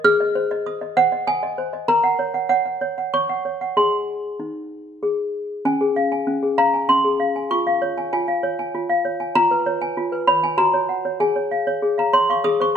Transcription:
0.04 G#4 F6
0.20 D#5
0.35 C5
0.51 D#5
0.66 D#6
0.81 D#5
0.97 C5 F#5
1.12 D#5
1.27 G#5 D#6
1.43 D#5
1.58 C5
1.73 D#5
1.88 A#4 A#5
2.04 F#5
2.19 C#5
2.34 F#5
2.49 C#5 F#5
2.65 F#5
2.81 C#5
2.98 F#5
3.14 C#5 C#6
3.29 F#5
3.45 C#5
3.61 F#5
3.77 G#4 D#5 G#5 C6
4.40 D#4
5.03 G#4
5.65 C#4 G#5
5.81 G#4
5.96 F5
6.12 G#5
6.27 C#4
6.43 G#4
6.58 F5 A#5
6.74 G#5
6.89 C#4 C6
7.05 G#4
7.20 F5
7.36 G#5
7.51 F4 C#6
7.67 F5
7.82 C#5
7.98 G#5
8.13 F4 G#5
8.28 F5
8.43 C#5
8.59 G#5
8.75 F4
8.89 F5
9.05 C#5
9.20 G#5
9.35 F4 A#5
9.51 B4
9.66 C#5
9.81 G#5
9.97 F4
10.12 B4
10.27 C#5 B5
10.43 G#5
10.58 F#4 A#5
10.74 C#5
10.89 F#5
11.05 C#5
11.20 G#4 G#5
11.36 C#5
11.51 F5
11.67 C#5
11.82 G#4
11.98 F5 A#5
12.13 C#5 C6
12.29 F5 C#6
12.44 G#4 D#6
12.60 C5 C#6

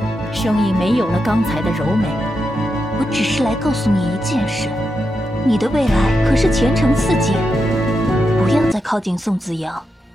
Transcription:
Already playing: A2 E3 A3 C#4 E4 A4 E5 A5
0.00 A1 A2 C#4 E4 C#5 A5
0.18 A1 A2 C#4 D4 E4 C#5 A5
0.36 A1 A2 E3 C#4 C#5 A5
0.53 A1 A2 A3 C#4 E4 C#5 A5
0.72 A1 A2 C#4 E4 F#4 C#5 A5
0.89 A1 A2 C#4 E4 A4 C#5 A5 C#6
1.08 A1 A2 C#4 C#5 G#5 A5
1.26 A1 A2 C#4 E4 C#5 A5
1.44 A1 A2 D3 D4 B4 C#5 B5
1.62 A1 A2 B3 D4 C#5 B5 C#6
1.81 A1 A2 D3 D4 C#5 B5
1.99 A1 A2 C#4 D4 B4 C#5 E5 B5
2.17 A1 A2 D4 C#5 D5 B5
2.35 A1 A2 D4 C#5 B5
2.54 A1 A2 D4 C#5 F#5 B5
2.72 A1 A2 B3 D4 C#5 B5
2.90 A1 A2 D4 C#5 B5
3.08 A1 A2 D4 E4 B4 C#5 G#5 B5
3.27 A1 A2 D4 C#5 D5 B5
3.45 A1 A2 D4 C#5 B5
3.62 A1 A2 D4 B4 C#5 F#5 B5
3.83 A1 A2 B3 D4 C#5 B5
4.01 A1 A2 D4 C#5 B5
4.20 A1 A2 D4 B4 C#5 B5
4.39 A1 A2 D4 C#5 B5
4.56 A1 A2 D4 C#5 B5
4.76 A1 A2 D4 C#5 B5
4.94 A1 A2 B3 D4 C#5 B5
5.12 A1 A2 D4 C#5 B5
5.32 A1 A2 D4 B4 C#5 B5
5.50 A1 A2 D4 C#5 B5
5.68 A1 A2 D4 C#5 D5 B5
5.87 A1 A2 E3 A3 C#4 E4 C#5 E5 A5, concert bass drum, snare, crash
6.06 C#4 A4 B4
6.23 A3 E4 A4 C#5, snare
6.42 A1 A2 C#4 E4 A4 C#5 E5 A5, concert bass drum, snare
6.61 A3 E4 C#5 D5
6.80 C#4 E4 A4 C#5
6.97 A1 A2 E3 A3 E4 A4 C#5 A5, concert bass drum, snare
7.17 C#4 A4
7.34 A3 E4 F#4 C#5 F#5, snare
7.51 A1 A2 C#4 E4 A4 C#5 E5 A5, concert bass drum, snare
7.71 A3 E4 C#6
7.89 C#4 E4 A4
8.07 A1 A2 A3 E4 F#4 A4 F#5, concert bass drum, snare
8.25 A3 C#4 A4, snare
8.44 A3 E4 E5, snare
8.62 A1 A2 C#4 E4 A4 C#5, concert bass drum, snare

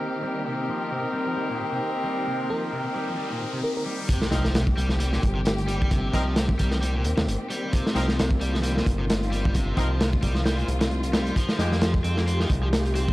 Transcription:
Already playing: D#3 A#3 C4 D#4 G4 A#4
0.23 G3
0.45 C3 C4 D#4 A#4, riser
0.68 F3
0.91 C3
1.13 G3
1.26 F3
1.36 G3
1.49 A#2
1.72 C3
2.05 G3
2.27 C3
2.50 F3 A#4
2.73 C3
2.95 G3
3.08 F3
3.18 G3
3.30 A#2
3.53 C3
3.64 A#4
3.77 A#4
3.86 G3
4.08 C3 D#3 A#3 C4 G4, kick, closed hi-hat, impact
4.22 snare
4.31 C2 F3 C4 D#4 A#4, snare, closed hi-hat
4.45 snare
4.54 C3, snare, closed hi-hat
4.67 kick
4.77 C2 G3, closed hi-hat
4.89 F3, snare
5.00 G3, closed hi-hat
5.12 A#2, snare
5.23 G1, kick, closed hi-hat
5.35 C3
5.45 snare, closed hi-hat
5.58 closed hi-hat
5.68 G3, closed hi-hat
5.82 kick
5.91 C3, kick, closed hi-hat
6.13 C2 F3 C4 D#4 A#4, kick, closed hi-hat
6.36 C3, snare, closed hi-hat
6.49 kick
6.59 C2 G3, kick, closed hi-hat
6.71 F3, snare
6.81 G3, closed hi-hat
6.94 A#2
7.04 D#2, closed hi-hat
7.17 D#2 C3, snare
7.27 G1, closed hi-hat
7.50 G3, closed hi-hat
7.73 C3 F4, kick, closed hi-hat
7.87 snare
7.95 C2 F3 C4 D#4 A#4, snare, closed hi-hat
8.08 snare
8.18 C3, snare, closed hi-hat
8.31 kick
8.40 C2 G3, closed hi-hat
8.53 F3, snare
8.63 G3, closed hi-hat
8.76 A#2, snare
8.86 G1, kick, closed hi-hat
8.99 C3
9.10 snare, closed hi-hat
9.23 closed hi-hat
9.32 G3, closed hi-hat
9.45 kick
9.54 C3, kick, closed hi-hat
9.77 C2 F3 C4 D#4 A#4, kick, closed hi-hat
10.00 C3, snare, closed hi-hat
10.13 kick
10.22 C2 G3, kick, closed hi-hat
10.35 F3, snare
10.46 G3, snare, closed hi-hat
10.58 A#2, closed hi-hat
10.68 C2, closed hi-hat
10.81 C3, snare, closed hi-hat
10.91 closed hi-hat
11.03 closed hi-hat
11.13 G3, snare, closed hi-hat
11.27 closed hi-hat
11.36 F3 G#3 G4, kick, closed hi-hat
11.49 snare
11.59 F2 G#3 A#3 D#4 G4, snare, closed hi-hat
11.72 snare
11.81 F3, snare, closed hi-hat
11.94 kick
12.04 F2 C4, closed hi-hat
12.17 A#3, snare
12.27 C4, closed hi-hat
12.40 D#3, snare
12.50 C2, kick, closed hi-hat
12.63 F3
12.73 snare, closed hi-hat
12.85 closed hi-hat
12.95 C4, closed hi-hat
13.09 kick

